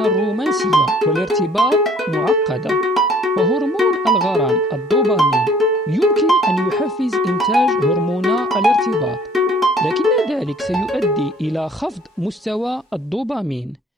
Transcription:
0.04 0.44 A4 medium
0.46 0.58 F#4 loud
0.59 0.72 F#4 medium
0.73 0.86 C6 loud
0.88 1.00 A5 loud
1.01 1.14 G#4 medium
1.15 1.28 B4 medium
1.30 1.42 G#4 loud
1.58 1.65 C6 loud
1.72 1.84 G#4 loud
1.86 1.98 E5 medium
1.99 2.12 B4 medium
2.13 2.25 F#4 medium
2.27 2.67 A4 medium
2.69 2.81 F#4 medium
2.83 2.95 F#4 medium
2.96 3.09 B5 loud
3.10 3.22 A5 medium
3.23 3.36 F#4 medium
3.38 3.78 A4 medium
3.79 3.92 F#4 loud
3.93 4.05 F#4 medium
4.07 4.20 B5 medium
4.21 4.33 A5 loud
4.35 4.47 G#4 medium
4.49 4.89 A4 medium
4.91 5.03 G#4 medium
5.05 5.17 G#4 medium
5.19 5.32 C6 loud
5.33 5.45 A5 medium
5.47 5.59 G#4 medium
5.60 6.00 A4 medium
6.02 6.14 G#4 medium
6.16 6.28 G#4 medium
6.29 6.42 C6 medium
6.43 6.55 A5 medium
6.57 6.70 F#4 medium
6.71 7.11 G#4 medium
7.13 7.25 F#4 medium
7.27 7.39 F#4 medium
7.40 7.53 B5 medium
7.54 7.66 G#5 medium
7.68 7.80 F#4 medium
7.82 8.22 G#4 medium
8.24 8.36 F#4 medium
8.38 8.50 F#4 medium
8.51 8.64 B5 medium
8.64 8.77 G#5 medium
8.78 8.91 F#4 medium
8.92 9.33 A4 medium
9.35 9.47 F#4 medium
9.49 9.61 F#4 medium
9.62 9.75 C6 medium
9.77 9.89 A5 medium
9.90 10.03 F#4 medium
10.04 10.17 A4 medium
10.18 10.30 E5 medium
10.60 10.72 C#5 medium
10.74 10.87 A5 medium
10.88 11.00 C#5 medium
11.02 11.27 G#4 medium

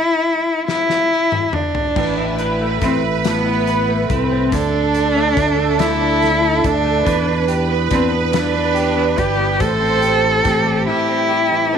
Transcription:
0.00 0.67 E4 medium
0.68 1.56 E4 loud
0.68 snare medium
0.89 snare soft
1.32 mid tom medium
1.53 2.40 D4 medium
1.53 mid tom medium
1.75 floor tom medium
1.96 2.78 A1 medium
1.96 3.23 A2 medium
1.96 4.48 B4 loud
1.96 kick loud
1.96 crash medium
2.18 2.81 E4 medium
2.39 3.67 B4 medium
2.39 closed hi-hat soft
2.61 3.88 A3 medium
2.82 4.06 A1 loud
2.82 3.02 C4 medium
2.82 3.45 E4 medium
2.82 kick medium
2.82 snare soft
2.82 closed hi-hat medium
3.25 4.61 A2 medium
3.25 4.06 B3 medium
3.25 snare loud
3.25 closed hi-hat loud
3.46 4.09 E4 medium
3.67 4.61 B4 medium
3.67 closed hi-hat soft
3.88 5.15 A3 medium
4.10 4.50 C2 medium
4.10 4.54 C4 medium
4.10 4.61 E4 medium
4.10 kick medium
4.10 closed hi-hat medium
4.32 4.61 C4 medium
4.52 5.33 D2 medium
4.52 5.79 D3 medium
4.52 5.81 D4 loud
4.52 7.02 A4 loud
4.52 kick medium
4.52 closed hi-hat medium
4.74 5.37 D4 medium
4.94 closed hi-hat soft
5.16 5.57 A3 medium
5.37 6.60 D2 loud
5.37 6.01 D4 medium
5.37 kick loud
5.37 snare soft
5.37 closed hi-hat medium
5.59 6.41 A3 medium
5.79 7.05 D3 medium
5.79 6.67 E4 loud
5.79 snare loud
5.79 closed hi-hat loud
6.01 6.63 D4 medium
6.22 snare soft
6.22 closed hi-hat soft
6.42 6.83 A3 medium
6.63 7.04 D2 medium
6.63 7.26 D4 soft
6.63 7.50 D4 loud
6.63 kick medium
6.63 closed hi-hat medium
6.84 7.15 A3 medium
7.05 7.87 E2 loud
7.05 8.32 E3 medium
7.05 9.60 B4 loud
7.05 kick medium
7.05 closed hi-hat loud
7.26 7.89 D4 medium
7.48 8.74 G4 medium
7.48 closed hi-hat soft
7.69 8.11 B3 medium
7.91 9.14 E2 loud
7.91 8.12 C4 medium
7.91 8.53 D4 medium
7.91 kick medium
7.91 snare soft
7.91 closed hi-hat medium
8.12 8.95 B3 medium
8.33 10.23 E3 medium
8.33 9.20 D4 medium
8.33 snare loud
8.33 closed hi-hat loud
8.55 9.17 D4 medium
8.74 10.01 G4 medium
8.74 closed hi-hat soft
8.96 9.38 B3 medium
9.18 9.58 G1 medium
9.18 9.69 D4 medium
9.18 9.62 G4 medium
9.18 kick medium
9.18 closed hi-hat medium
9.39 9.69 B3 medium
9.60 10.41 A1 medium
9.60 10.86 A2 medium
9.60 10.87 A4 loud
9.60 10.41 C5 loud
9.60 kick loud
9.60 closed hi-hat medium
9.80 10.44 C4 medium
10.01 11.30 G4 medium
10.01 closed hi-hat soft
10.23 11.51 E3 medium
10.44 10.86 A1 loud
10.44 11.08 C4 medium
10.44 11.74 G4 loud
10.44 kick loud
10.44 snare soft
10.44 closed hi-hat medium
10.65 11.77 G3 medium
10.87 11.77 A2 medium
10.87 11.76 E4 loud
11.09 11.73 C4 medium
11.31 11.77 G4 medium
11.52 11.77 E3 medium
11.73 11.77 C4 medium
11.73 11.77 A4 medium

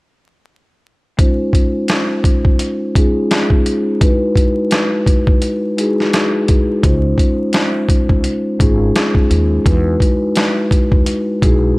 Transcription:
1.17 2.53 G#3 medium
1.17 2.53 C#4 medium
1.17 2.53 D#4 medium
1.17 2.53 F4 medium
1.17 2.54 C5 medium
1.17 kick loud
1.17 closed hi-hat medium
1.53 kick medium
1.53 closed hi-hat medium
1.88 snare loud
1.88 closed hi-hat medium
2.24 kick medium
2.24 closed hi-hat medium
2.45 kick loud
2.59 closed hi-hat medium
2.94 3.96 G#3 medium
2.94 3.96 C#4 medium
2.94 3.96 D#4 medium
2.94 3.97 F4 medium
2.94 3.97 G#4 medium
2.94 kick loud
2.94 closed hi-hat medium
3.31 snare loud
3.31 closed hi-hat medium
3.50 kick medium
3.66 closed hi-hat medium
4.00 5.35 G#3 medium
4.00 5.35 D#4 medium
4.00 5.36 E4 medium
4.00 5.36 F#4 medium
4.00 5.36 B4 medium
4.00 kick loud
4.00 closed hi-hat medium
4.36 kick medium
4.36 closed hi-hat medium
4.71 snare loud
4.71 closed hi-hat medium
5.06 kick medium
5.06 closed hi-hat medium
5.27 kick loud
5.42 closed hi-hat medium
5.77 6.78 G#3 medium
5.77 6.78 D#4 medium
5.77 6.79 E4 medium
5.77 6.79 F#4 medium
5.77 6.79 G#4 loud
5.77 closed hi-hat medium
6.00 snare soft
6.13 snare loud
6.13 closed hi-hat medium
6.48 kick medium
6.48 closed hi-hat medium
6.82 7.12 C#2 loud
6.82 8.17 G#3 medium
6.82 8.18 C#4 medium
6.82 8.18 D#4 medium
6.82 8.18 F4 medium
6.82 8.18 C5 medium
6.82 kick loud
6.82 closed hi-hat medium
7.18 kick medium
7.18 closed hi-hat medium
7.53 snare loud
7.53 closed hi-hat medium
7.89 kick medium
7.89 closed hi-hat medium
8.09 8.21 C2 medium
8.09 kick loud
8.24 closed hi-hat medium
8.59 8.88 G#1 medium
8.59 9.60 G#3 medium
8.59 9.61 C#4 medium
8.59 9.61 D#4 medium
8.59 9.61 F4 medium
8.59 9.61 G#4 loud
8.59 kick loud
8.59 closed hi-hat medium
8.96 snare loud
8.96 closed hi-hat medium
9.15 kick medium
9.30 9.59 D#2 medium
9.30 closed hi-hat medium
9.65 9.94 E2 loud
9.65 11.00 G#3 medium
9.65 11.00 D#4 medium
9.65 11.00 E4 medium
9.65 11.01 F#4 medium
9.65 11.01 B4 medium
9.65 kick loud
9.65 closed hi-hat medium
10.00 kick medium
10.00 closed hi-hat medium
10.35 snare loud
10.35 closed hi-hat medium
10.71 kick medium
10.71 closed hi-hat medium
10.92 11.03 D#2 medium
10.92 kick loud
11.06 closed hi-hat medium
11.42 11.71 B1 medium
11.42 11.78 G#3 medium
11.42 11.78 D#4 medium
11.42 11.78 E4 medium
11.42 11.78 F#4 medium
11.42 11.78 G#4 loud
11.42 kick loud
11.42 closed hi-hat medium

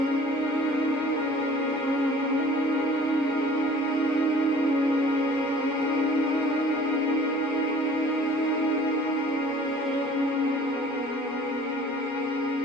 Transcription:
0.00 12.64 B3 medium
0.00 12.64 C#4 medium
0.00 12.64 G#4 medium
0.00 12.64 A#4 medium
0.07 1.23 D#4 loud
1.22 2.40 C#4 medium
2.38 3.53 D#4 medium
3.54 4.70 D#4 loud
4.68 5.84 C#4 medium
5.82 6.99 D#4 medium
6.99 9.31 D#4 medium
9.30 10.46 C#4 loud
10.45 12.20 B3 medium

